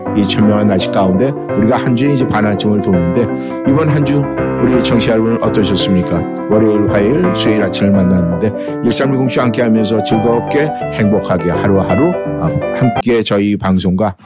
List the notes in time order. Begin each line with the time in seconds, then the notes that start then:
0.06 G2 B3 B4
0.28 F4
0.42 A2 C4 B4
0.65 F4
0.79 B2 D4 B4
1.00 F4
1.14 D3 B4
1.36 F4
1.49 C3 C5
1.72 E4
1.85 G3 C4 C5
2.06 E4
2.20 D3 B4
2.42 F4
2.57 G3 B3 B4
2.78 F4
2.93 C3 C5
3.15 E4
3.28 G3 C4 C5
3.50 E4
3.65 G2 C5
3.88 E4
4.01 C#2 C#3 C5
4.23 E4
4.37 C2 C3 C5
4.59 E4
4.72 C2 C3 C5
4.94 E4
5.09 A3 C4 C5
5.31 E4
5.44 C2 C3 C5
5.67 E4
5.80 D3 C5
6.03 E4
6.16 F#3 C4 C5
6.38 E4
6.52 A2 C5
6.74 E4
6.88 A#1 A#2 C5
7.09 E4
7.24 A2 C5
7.45 D4
7.58 F#3 C4 D4 C5
7.82 D4
7.94 B2 B4
8.17 D4
8.32 G3 B3 D4 B4
8.54 D4
8.68 D3 A4
8.90 D4
9.02 F#3 A3 D4 A4
9.26 D4
9.39 A2 A4
9.61 D4
9.75 F#3 A3 D4 F#4 A4 D5
9.97 D4 F#5
10.11 G1 G2 B4 D5 G5
10.33 A5
10.46 G3 B3 D4 B4 D5 G5
10.68 F#5
10.81 D2 D3 E5
11.04 D5
11.16 G3 B3 D4 B4
11.39 A4
11.52 G1 G2 F4 G4 B4
11.75 D5
11.89 G3 B3 F4 E5
12.12 G4 B4 D5
12.25 D2 D3
12.47 C5
12.60 G3 B3 F4 G4 B4 D5
12.83 F5
12.95 C2 C3 C5 E5 G5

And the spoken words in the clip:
이 청명한 날씨 가운데 우리가 한 주에 이제 반환점을 도는데 이번 한 주 우리 청취자 여러분 어떠셨습니까? 월요일, 화요일, 수요일 아침을 만났는데 1310쇼 함께 하면서 즐겁게 행복하게 하루하루 아, 함께 저희 방송과